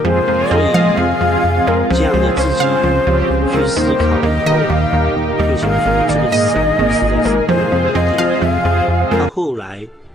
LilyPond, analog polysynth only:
\new Staff \with { instrumentName = "Analog polysynth" } { \time 4/4 \key f \minor \tempo 4 = 129 <aes c' f' aes'>16 r16 <aes c' f' bes'>8 r8 <aes c' f' aes'>8 r8 <aes c' f' aes'>8 r16 <aes c' f' aes'>8 r16 | <c' des' f' aes'>16 r16 <c' des' f' aes'>8 r8 <c' des' f' aes'>8 r8 <c' des' f' g'>8 r16 <c' des' f' aes'>8 r16 | <bes ees' g' bes'>16 r16 <bes ees' g' bes'>8 r8 <bes ees' g' bes'>8 r8 <bes ees' g' bes'>8 r16 <bes ees' g' bes'>8 r16 | <bes ees' aes' bes'>16 r16 <bes ees' aes' bes'>8 r8 <bes ees' aes' bes'>8 r8 <bes ees' aes' bes'>8 r16 <bes ees' aes' bes'>8 r16 |
<c' f' aes' c''>16 r16 <c' f' aes' c''>8 r8 <c' f' aes' c''>8 r8 <c' f' aes' c''>8 r16 <c' f' aes' c''>8 r16 | }